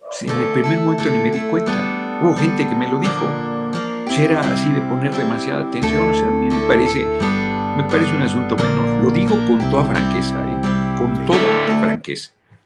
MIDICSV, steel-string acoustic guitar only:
0, 0, Header, 1, 2, 480
1, 0, Start_track
1, 0, Tempo, 690449
1, 198, Time_signature, 4, 2, 24, 8
1, 8314, End_track
2, 0, Start_track
2, 0, Title_t, "Steel-string acoustic guitar"
2, 0, Program_c, 0, 25
2, 190, Note_on_c, 0, 50, 60
2, 202, Note_on_c, 0, 57, 66
2, 205, Note_on_c, 0, 64, 60
2, 210, Note_on_c, 0, 69, 64
2, 434, Note_off_c, 0, 69, 0
2, 435, Note_off_c, 0, 50, 0
2, 441, Note_off_c, 0, 57, 0
2, 442, Note_off_c, 0, 64, 0
2, 442, Note_on_c, 0, 69, 43
2, 454, Note_on_c, 0, 64, 41
2, 464, Note_on_c, 0, 57, 35
2, 682, Note_off_c, 0, 57, 0
2, 682, Note_off_c, 0, 69, 0
2, 682, Note_on_c, 0, 50, 56
2, 685, Note_off_c, 0, 64, 0
2, 691, Note_on_c, 0, 57, 55
2, 693, Note_on_c, 0, 64, 53
2, 696, Note_on_c, 0, 69, 58
2, 912, Note_off_c, 0, 69, 0
2, 920, Note_off_c, 0, 64, 0
2, 921, Note_on_c, 0, 69, 47
2, 922, Note_off_c, 0, 50, 0
2, 926, Note_off_c, 0, 57, 0
2, 929, Note_on_c, 0, 64, 46
2, 943, Note_on_c, 0, 57, 39
2, 1156, Note_on_c, 0, 55, 57
2, 1161, Note_off_c, 0, 57, 0
2, 1161, Note_off_c, 0, 69, 0
2, 1162, Note_off_c, 0, 64, 0
2, 1164, Note_on_c, 0, 59, 66
2, 1165, Note_on_c, 0, 62, 61
2, 1177, Note_on_c, 0, 69, 68
2, 1634, Note_off_c, 0, 55, 0
2, 1639, Note_off_c, 0, 59, 0
2, 1643, Note_on_c, 0, 55, 53
2, 1645, Note_off_c, 0, 62, 0
2, 1647, Note_on_c, 0, 59, 58
2, 1650, Note_off_c, 0, 69, 0
2, 1653, Note_on_c, 0, 62, 51
2, 1660, Note_on_c, 0, 69, 60
2, 2112, Note_on_c, 0, 46, 58
2, 2113, Note_off_c, 0, 62, 0
2, 2117, Note_on_c, 0, 50, 69
2, 2118, Note_off_c, 0, 55, 0
2, 2119, Note_off_c, 0, 59, 0
2, 2120, Note_on_c, 0, 53, 65
2, 2121, Note_on_c, 0, 62, 70
2, 2122, Note_on_c, 0, 58, 69
2, 2123, Note_off_c, 0, 69, 0
2, 2125, Note_on_c, 0, 70, 70
2, 2584, Note_off_c, 0, 53, 0
2, 2592, Note_on_c, 0, 53, 57
2, 2597, Note_off_c, 0, 58, 0
2, 2597, Note_off_c, 0, 62, 0
2, 2599, Note_off_c, 0, 46, 0
2, 2602, Note_off_c, 0, 50, 0
2, 2605, Note_on_c, 0, 58, 58
2, 2605, Note_on_c, 0, 62, 53
2, 2606, Note_off_c, 0, 70, 0
2, 2617, Note_on_c, 0, 70, 54
2, 2824, Note_off_c, 0, 70, 0
2, 2826, Note_on_c, 0, 67, 51
2, 2839, Note_off_c, 0, 53, 0
2, 2840, Note_off_c, 0, 62, 0
2, 2843, Note_on_c, 0, 64, 49
2, 2845, Note_off_c, 0, 58, 0
2, 2851, Note_on_c, 0, 60, 42
2, 3072, Note_off_c, 0, 60, 0
2, 3075, Note_on_c, 0, 48, 65
2, 3076, Note_off_c, 0, 64, 0
2, 3076, Note_off_c, 0, 67, 0
2, 3078, Note_on_c, 0, 55, 62
2, 3080, Note_on_c, 0, 60, 62
2, 3085, Note_on_c, 0, 64, 65
2, 3091, Note_on_c, 0, 67, 68
2, 3551, Note_off_c, 0, 55, 0
2, 3560, Note_on_c, 0, 55, 61
2, 3561, Note_off_c, 0, 48, 0
2, 3563, Note_off_c, 0, 60, 0
2, 3563, Note_off_c, 0, 64, 0
2, 3569, Note_off_c, 0, 67, 0
2, 3571, Note_on_c, 0, 60, 53
2, 3571, Note_on_c, 0, 64, 57
2, 3578, Note_on_c, 0, 67, 59
2, 4041, Note_off_c, 0, 55, 0
2, 4043, Note_off_c, 0, 64, 0
2, 4044, Note_on_c, 0, 50, 66
2, 4047, Note_off_c, 0, 60, 0
2, 4050, Note_on_c, 0, 57, 68
2, 4051, Note_on_c, 0, 64, 77
2, 4052, Note_off_c, 0, 67, 0
2, 4056, Note_on_c, 0, 69, 73
2, 4512, Note_off_c, 0, 50, 0
2, 4519, Note_off_c, 0, 57, 0
2, 4519, Note_off_c, 0, 64, 0
2, 4520, Note_on_c, 0, 50, 54
2, 4527, Note_on_c, 0, 64, 58
2, 4528, Note_on_c, 0, 57, 54
2, 4531, Note_off_c, 0, 69, 0
2, 4540, Note_on_c, 0, 69, 54
2, 4758, Note_off_c, 0, 69, 0
2, 4763, Note_off_c, 0, 50, 0
2, 4766, Note_on_c, 0, 69, 53
2, 4767, Note_off_c, 0, 57, 0
2, 4767, Note_off_c, 0, 64, 0
2, 4780, Note_on_c, 0, 64, 43
2, 4794, Note_on_c, 0, 57, 46
2, 5006, Note_off_c, 0, 69, 0
2, 5006, Note_on_c, 0, 55, 67
2, 5013, Note_off_c, 0, 64, 0
2, 5014, Note_off_c, 0, 57, 0
2, 5017, Note_on_c, 0, 59, 62
2, 5022, Note_on_c, 0, 62, 66
2, 5024, Note_on_c, 0, 69, 66
2, 5478, Note_off_c, 0, 55, 0
2, 5486, Note_on_c, 0, 55, 55
2, 5491, Note_off_c, 0, 59, 0
2, 5492, Note_off_c, 0, 62, 0
2, 5494, Note_off_c, 0, 69, 0
2, 5499, Note_on_c, 0, 59, 59
2, 5500, Note_on_c, 0, 62, 57
2, 5507, Note_on_c, 0, 69, 60
2, 5964, Note_off_c, 0, 55, 0
2, 5964, Note_on_c, 0, 46, 73
2, 5966, Note_on_c, 0, 50, 66
2, 5967, Note_on_c, 0, 53, 68
2, 5968, Note_off_c, 0, 62, 0
2, 5971, Note_off_c, 0, 59, 0
2, 5973, Note_off_c, 0, 69, 0
2, 5975, Note_on_c, 0, 58, 71
2, 5976, Note_on_c, 0, 70, 81
2, 5977, Note_on_c, 0, 62, 76
2, 6431, Note_off_c, 0, 53, 0
2, 6439, Note_on_c, 0, 53, 45
2, 6440, Note_off_c, 0, 58, 0
2, 6443, Note_off_c, 0, 46, 0
2, 6444, Note_off_c, 0, 50, 0
2, 6446, Note_off_c, 0, 62, 0
2, 6449, Note_off_c, 0, 70, 0
2, 6449, Note_on_c, 0, 58, 62
2, 6455, Note_on_c, 0, 62, 62
2, 6460, Note_on_c, 0, 70, 56
2, 6669, Note_off_c, 0, 70, 0
2, 6672, Note_on_c, 0, 67, 51
2, 6680, Note_off_c, 0, 53, 0
2, 6680, Note_off_c, 0, 62, 0
2, 6683, Note_on_c, 0, 64, 43
2, 6685, Note_off_c, 0, 58, 0
2, 6690, Note_on_c, 0, 60, 42
2, 6914, Note_off_c, 0, 60, 0
2, 6915, Note_on_c, 0, 48, 64
2, 6916, Note_off_c, 0, 67, 0
2, 6918, Note_on_c, 0, 55, 59
2, 6920, Note_off_c, 0, 64, 0
2, 6922, Note_on_c, 0, 60, 64
2, 6928, Note_on_c, 0, 64, 69
2, 6933, Note_on_c, 0, 67, 68
2, 7382, Note_off_c, 0, 55, 0
2, 7390, Note_off_c, 0, 60, 0
2, 7390, Note_on_c, 0, 55, 59
2, 7396, Note_off_c, 0, 48, 0
2, 7398, Note_on_c, 0, 60, 60
2, 7400, Note_off_c, 0, 64, 0
2, 7405, Note_off_c, 0, 67, 0
2, 7409, Note_on_c, 0, 64, 62
2, 7412, Note_on_c, 0, 67, 64
2, 7872, Note_off_c, 0, 55, 0
2, 7874, Note_on_c, 0, 50, 75
2, 7875, Note_off_c, 0, 64, 0
2, 7877, Note_off_c, 0, 60, 0
2, 7879, Note_on_c, 0, 57, 80
2, 7880, Note_off_c, 0, 67, 0
2, 7883, Note_on_c, 0, 69, 71
2, 7884, Note_on_c, 0, 64, 73
2, 8107, Note_off_c, 0, 69, 0
2, 8115, Note_off_c, 0, 50, 0
2, 8115, Note_on_c, 0, 69, 55
2, 8117, Note_off_c, 0, 57, 0
2, 8119, Note_off_c, 0, 64, 0
2, 8131, Note_on_c, 0, 64, 46
2, 8136, Note_on_c, 0, 57, 48
2, 8314, Note_off_c, 0, 57, 0
2, 8314, Note_off_c, 0, 64, 0
2, 8314, Note_off_c, 0, 69, 0
2, 8314, End_track
0, 0, End_of_file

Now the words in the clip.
en el primer momento ni me di cuenta. Hubo gente que me lo dijo. Si era así de poner demasiada atención, o sea, a mí me parece, me parece un asunto menor. Lo digo con toda franqueza, ¿eh? con toda franqueza.